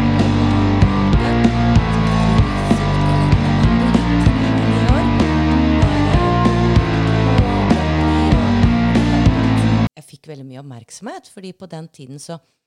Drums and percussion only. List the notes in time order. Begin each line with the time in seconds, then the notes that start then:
0.19 snare, crash
0.50 crash
0.82 kick, crash
1.13 kick, crash
1.44 snare, crash
1.76 kick, crash
1.92 snare
2.07 crash
2.38 kick, crash
2.70 snare, crash
3.01 crash
3.32 kick, crash
3.63 kick, crash
3.94 snare, crash
4.26 kick, crash
4.43 snare
4.58 crash
4.89 kick, crash
5.19 snare, crash
5.51 crash
5.82 kick, crash
6.14 kick, crash
6.45 snare, crash
6.76 kick, crash
6.92 snare
7.07 crash
7.38 kick, crash
7.70 snare, crash
8.01 crash
8.32 kick, crash
8.63 kick, crash
8.95 snare, crash
9.26 kick, crash
9.42 snare
9.57 crash